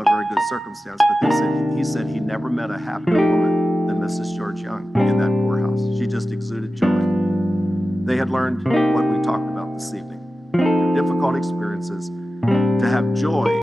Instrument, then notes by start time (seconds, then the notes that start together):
hollow-body jazz guitar
Already playing: C#3 F3 C4 D#4
0.07 G#5
0.37 A#5
1.00 G#5
1.22 C3 D#3 A#3 D4 A5
1.30 A#5
3.07 F3
3.12 A3 D#4
3.18 G4
4.95 A#2 G3
4.99 C4 D4
6.82 G2 F3 B3 D4
8.66 C3
8.70 A#3 D#4
8.76 G4
10.54 F3
10.59 C4 D#4
10.66 A4
12.43 A#2
12.48 G3 C4
12.54 D4
13.46 A#4